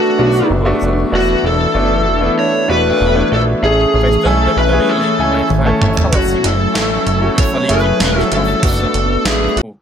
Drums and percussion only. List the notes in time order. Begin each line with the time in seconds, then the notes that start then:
5.50 high tom
5.82 mid tom
5.97 floor tom
6.13 kick, closed hi-hat
6.44 closed hi-hat
6.75 snare, closed hi-hat
7.07 closed hi-hat
7.38 kick, closed hi-hat
7.69 closed hi-hat
8.00 snare, closed hi-hat
8.32 closed hi-hat
8.63 kick, closed hi-hat
8.94 closed hi-hat
9.25 snare, closed hi-hat
9.57 closed hi-hat